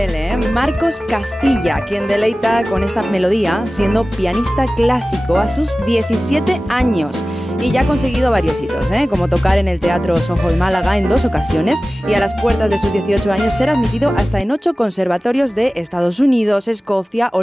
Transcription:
Already playing: upright bass F1
0.08 snare, hi-hat pedal
0.29 grand piano G3 A3 C4 E4
0.41 grand piano C5, snare, hi-hat pedal
0.53 upright bass C2
0.62 upright bass C#2, grand piano D#5, snare
0.74 upright bass D2, grand piano E5, brush sweep, kick
1.00 grand piano A4
1.08 grand piano C5, snare, hi-hat pedal
1.32 grand piano E5
1.41 grand piano A3 A#3 C4 F#4 F5
1.45 grand piano F#5
1.53 upright bass C2
1.64 upright bass A1, grand piano E5
1.76 upright bass G1, grand piano D5, brush sweep, kick
2.00 grand piano C5
2.09 snare, hi-hat pedal
2.13 grand piano A4
2.33 grand piano G#4
2.42 grand piano A3 A#3 C4 F4 G4, snare, hi-hat pedal
2.64 grand piano A4, snare
2.76 upright bass D#2, brush sweep, kick
2.81 grand piano A#4
2.97 grand piano G3 C4 C#4 F4
3.44 grand piano G3 C4 C#4 F4, snare, hi-hat pedal
3.65 snare
3.77 upright bass G#1, grand piano G3 A#3 C4 D#4, brush sweep, kick
4.12 snare, hi-hat pedal
4.33 grand piano D6, snare
4.44 upright bass B1, grand piano C6, snare, hi-hat pedal
4.66 grand piano A#5, snare
4.78 upright bass C2, brush sweep, kick
4.83 grand piano A5
5.01 grand piano G5
5.12 grand piano F#5, snare, hi-hat pedal
5.33 grand piano G3 A#3 C#4 E4 F5
5.48 grand piano E5
5.68 grand piano C#5
5.79 upright bass F2, grand piano C5, brush sweep, kick
6.00 grand piano E5, snare
6.12 grand piano F#3 G#3 B3 D#4, snare, hi-hat pedal
6.33 grand piano G3 A3 C4 E4
6.46 snare, hi-hat pedal
6.66 upright bass F#2
6.80 upright bass F2, grand piano G3 A3 C4 E4, brush sweep, kick
7.12 grand piano G3 A3 C4 E4, snare, hi-hat pedal
7.48 grand piano G3 A3 C4 F4
7.59 snare
7.67 upright bass A1, mid tom
7.80 upright bass A#1, grand piano F3 A3 C4 D4, brush sweep, kick, snare, crash
7.93 snare
8.04 snare
8.14 upright bass C#2, grand piano A#4, kick, snare, hi-hat pedal
8.35 grand piano G#4, snare
8.47 upright bass D2, grand piano A4, kick, snare, hi-hat pedal
8.69 grand piano B4, snare
8.81 upright bass A#1, grand piano C5, brush sweep, kick, snare
9.02 muted upright bass stroke
9.14 upright bass C2, kick, snare
9.36 snare
9.48 upright bass D2, kick, snare, hi-hat pedal
9.82 upright bass D#2, grand piano G3 A#3 D4 F4, brush sweep, kick, snare
10.15 upright bass A#1, kick, snare, hi-hat pedal
10.20 grand piano C5
10.36 grand piano D5, kick, crash
10.49 upright bass C2, hi-hat pedal
10.69 muted upright bass stroke, snare
10.73 grand piano F5
10.83 upright bass C#2, brush sweep, kick, snare
11.03 grand piano G#3 B3 F4 G4
11.16 upright bass D#2, grand piano F5, kick, snare
11.37 grand piano G5, kick
11.49 upright bass F2, grand piano G#3 B3 F4 G4, kick, snare, hi-hat pedal
11.70 grand piano A#5, snare
11.82 upright bass C2, brush sweep, kick, snare
12.03 grand piano A#3 D4 D#4 G4
12.16 upright bass D2, grand piano F5, kick, snare, hi-hat pedal
12.37 grand piano G5, snare
12.49 upright bass D#2, grand piano A#3 D4 D#4 A4, kick, snare, hi-hat pedal
12.70 grand piano A5, snare
12.82 upright bass F2, grand piano A3 C4 D#4 G4, brush sweep, kick, snare
13.16 upright bass D2, grand piano D#5, kick, snare, hi-hat pedal
13.37 grand piano F5, snare, ride
13.50 upright bass C2
13.74 grand piano A#5
13.84 upright bass A#1, brush sweep, kick, snare
14.06 grand piano A3 C4 D4 F4
14.18 upright bass A1, kick, snare, hi-hat pedal

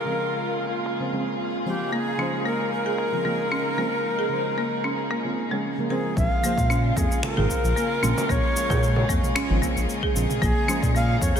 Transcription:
Already playing: string section C#3 G#3 A#3 F4 G#4, synth texture F4 F5, native american-style wooden flute A#4
0.05 synth stab C#3 F3 G#3 C4
0.86 finger snap
0.99 synth stab C#3 F3 G#3 C4
1.12 synth stab C#3 F3 G#3 C4
1.65 synth stab C#3 F3 G#3 C4, native american-style wooden flute G4
1.92 marimba A#3, string section D#4, native american-style wooden flute G#4
2.17 synth stab C#3 F3 G#3 C5, marimba C#4
2.46 marimba A#3, native american-style wooden flute A#4
2.73 native american-style wooden flute A#4
2.86 marimba G#4
2.98 finger snap
3.12 synth stab C#3 F3 G#3 C4
3.24 synth stab C#3 F3 G#3 C4, marimba A#3
3.52 marimba C#4
3.77 synth stab C#3 F3 G#3 C4, marimba A#3
4.19 marimba G#4
4.29 synth stab C#3 F3 G#3, shaker
4.33 synth stab C5
4.46 shaker
4.58 marimba A#3
4.84 marimba C#4, shaker
4.99 shaker
5.11 marimba A#3, finger snap, shaker
5.24 synth stab C#3 F3 G#3 C4
5.38 shaker
5.50 synth stab C#3 F3 G#3 C#4, marimba G#3, shaker
5.65 shaker
5.78 synth stab C#3 F3 G#3 A#3
5.89 synth stab C#3 F3 G#3 C4, native american-style wooden flute G#4, marimba A#4, shaker
6.05 shaker
6.17 analog synth bass A#1, string section C#3 G#3 A#3 F4 G#4, native american-style wooden flute F5, kick, shaker
6.42 synth stab C#3 F3 G#3 C5, marimba A#3, shaker
6.58 analog synth bass A#2, kick, shaker
6.70 marimba C#4, shaker
6.97 analog synth bass F2, marimba A#3, native american-style wooden flute G#4, kick, shaker
7.11 shaker
7.23 native american-style wooden flute A4, finger snap, frame drum, shaker
7.35 analog synth bass G#1, synth stab C#3 F3 G#3 C4, marimba G#4, native american-style wooden flute A#4, mid tom
7.48 synth stab C#3 F3 G#3 C4, kick, shaker
7.64 analog synth bass A#1, shaker
7.76 marimba A#3, shaker
8.02 analog synth bass A#1, synth stab C#3 F3 G#3 C4, marimba C#4, shaker
8.17 frame drum, shaker
8.29 analog synth bass A#1, marimba A#3, native american-style wooden flute C#5, kick, shaker
8.54 synth stab C#3 F3 G#3, shaker
8.58 synth stab C#5
8.70 analog synth bass A#2, marimba G#4, kick, frame drum, shaker
8.83 shaker
8.96 frame drum
9.09 analog synth bass F2, marimba A#3, kick, shaker
9.23 mid tom, shaker
9.36 marimba C#4, finger snap, shaker
9.49 analog synth bass G#1, synth stab C#3 F3 G#3 C4
9.61 synth stab C#3 F3 G#3 C4, marimba A#3, kick, shaker
9.76 analog synth bass A#1, shaker
9.90 shaker
10.03 marimba G#4, kick
10.14 analog synth bass A#1, synth stab C#3 F3 G#3 C4, shaker
10.30 mid tom, shaker
10.42 analog synth bass A#1, marimba A#3, string section D#4, native american-style wooden flute G#4, kick, shaker
10.66 synth stab C#3 F3 G#3 C5, marimba C#4, shaker
10.82 analog synth bass A#2, kick, shaker
10.95 marimba A#3, native american-style wooden flute F5, shaker
11.21 analog synth bass F2, native american-style wooden flute C#5, kick, shaker
11.36 marimba G#4, shaker

